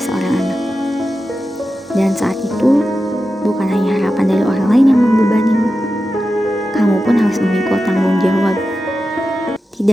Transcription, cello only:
0.00 1.91 C#4 medium
2.51 3.08 D#4 medium
3.12 3.74 D#4 medium
3.72 4.62 C#4 medium
4.63 4.94 B3 medium
4.93 5.55 B4 loud
5.54 6.08 A#4 medium
6.08 6.16 A#4 medium
6.14 7.06 G#4 loud
7.05 7.35 F#4 medium
7.35 7.97 F#4 loud
7.96 8.58 E4 medium
8.56 9.48 D#4 loud
9.47 9.56 C#4 medium

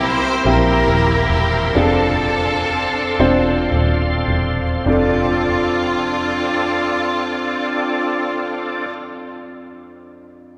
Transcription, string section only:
0.00 0.41 E4 medium
0.00 0.41 G4 medium
0.04 0.45 C5 medium
0.47 1.72 E4 medium
0.47 1.72 G4 medium
0.47 1.28 A#4 medium
1.31 1.72 A#4 medium
1.75 3.69 C4 medium
1.75 3.69 D4 medium
1.75 3.73 A4 medium
4.90 8.88 F4 medium

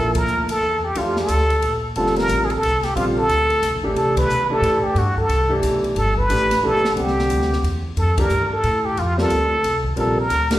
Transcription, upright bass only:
0.00 0.27 A#1 medium
0.28 0.61 D2 medium
0.62 0.94 E2 medium
0.95 1.28 F2 medium
1.29 1.61 D2 medium
1.63 1.95 A#1 medium
1.96 2.28 F1 medium
2.29 2.61 A1 medium
2.62 2.95 C2 medium
2.96 3.28 A#1 medium
3.29 3.62 D2 medium
3.62 3.73 C2 medium
3.73 3.84 A#1 soft
3.84 3.94 A1 medium
3.95 4.28 C3 medium
4.28 4.61 B2 medium
4.62 4.81 A2 medium
4.82 muted upright bass stroke soft
4.95 5.28 G2 medium
5.28 5.61 C2 medium
5.62 5.95 B1 medium
5.96 6.28 G1 medium
6.29 6.62 A1 medium
6.63 6.95 B1 medium
6.96 7.29 C2 medium
7.30 7.62 D2 medium
7.63 7.95 E2 medium
7.97 8.29 F2 medium
8.30 8.62 G2 medium
8.64 8.96 A2 medium
8.97 9.29 F2 medium
9.30 9.63 D2 medium
9.63 9.96 C2 medium
9.97 10.29 A#1 medium
10.30 10.59 D2 medium

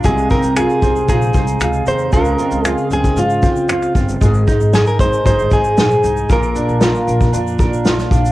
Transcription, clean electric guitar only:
0.05 0.31 G#4 medium
0.31 0.56 A#4 medium
0.57 1.08 G#4 medium
1.09 1.88 G#4 medium
1.88 2.13 C5 loud
2.13 2.67 A#4 loud
2.67 2.87 G#4 loud
2.93 3.19 G#4 medium
3.19 3.92 F4 medium
4.75 4.87 G#4 medium
4.87 5.00 A#4 medium
5.00 5.25 C5 loud
5.26 5.52 C5 loud
5.53 6.32 G#4 medium
6.33 7.31 A#4 medium

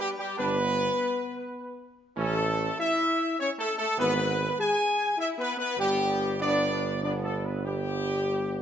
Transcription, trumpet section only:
0.00 0.09 G4 loud
0.18 0.38 G4 loud
0.38 1.83 B4 loud
2.19 2.76 A4 loud
2.80 3.35 E5 loud
3.40 3.49 C#5 loud
3.59 3.76 A4 loud
3.78 3.96 A4 loud
3.99 4.56 B4 loud
4.60 5.15 G#5 loud
5.20 5.28 E5 loud
5.40 5.58 B4 loud
5.59 5.77 B4 loud
5.79 6.37 G4 loud
6.41 6.99 D5 loud
7.03 7.12 D5 loud
7.24 7.43 A4 loud
7.45 7.66 B4 medium
7.65 8.62 G4 loud

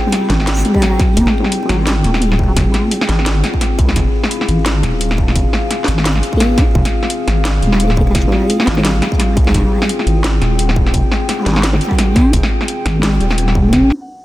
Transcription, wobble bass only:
0.30 0.64 G#1 loud
1.17 1.26 F1 loud
1.70 2.03 G#1 loud
2.04 2.56 D#1 loud
2.56 2.66 F1 loud
3.09 3.43 G#1 loud
3.79 3.95 C2 loud
3.96 4.05 F1 loud
4.48 4.82 G#1 loud
4.83 5.35 D#1 loud
5.36 5.45 F1 loud
5.88 6.22 G#1 medium
6.75 6.84 F1 loud
7.27 7.61 G#1 medium
7.62 8.14 D#1 loud
8.15 8.24 F1 loud
8.67 9.01 G#1 loud
9.37 9.53 C2 loud
9.54 9.63 F1 loud
10.06 10.40 G#1 medium
10.41 10.93 D#1 loud
10.94 11.03 F1 loud
11.46 11.80 G#1 loud
12.33 12.42 F1 loud
12.86 13.19 G#1 loud
13.21 13.72 D#1 loud
13.73 13.82 F1 loud

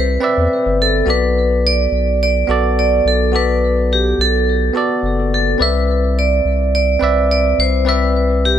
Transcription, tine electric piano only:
0.00 0.19 C4 medium
0.00 0.19 B4 medium
0.00 0.20 D5 medium
0.00 0.21 E5 medium
0.21 1.04 C4 medium
0.21 1.04 B4 medium
0.21 1.05 D5 medium
0.21 1.05 E5 medium
1.06 2.45 B3 medium
1.06 2.46 F#4 medium
1.06 2.46 A4 medium
1.06 2.47 D5 medium
2.47 3.30 B3 medium
2.47 3.31 F#4 medium
2.47 3.31 A4 medium
2.47 3.32 D5 loud
3.32 4.72 B3 medium
3.32 4.72 F#4 medium
3.32 4.73 A4 medium
3.32 4.73 D5 medium
4.73 5.56 B3 medium
4.73 5.57 F#4 medium
4.73 5.58 A4 medium
4.73 5.58 D5 medium
5.58 6.98 C4 medium
5.58 6.98 B4 medium
5.58 6.99 D5 medium
5.58 7.00 E5 medium
7.00 7.83 C4 medium
7.00 7.83 B4 medium
7.00 7.84 D5 medium
7.00 7.85 E5 medium
7.85 8.58 C4 medium
7.85 8.58 B4 medium
7.85 8.58 D5 medium
7.85 8.58 E5 medium

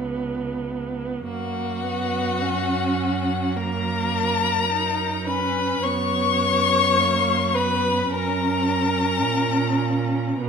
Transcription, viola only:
0.00 1.24 B3 medium
1.26 1.85 A#3 medium
1.84 2.43 B3 medium
2.41 3.58 C#4 soft
3.56 4.69 A#3 medium
4.70 5.28 D#4 medium
5.26 5.86 C#4 medium
5.84 6.98 B3 medium
6.97 7.55 A#3 medium
7.54 8.10 B3 medium
8.10 10.37 C#4 medium
10.41 10.49 B3 medium

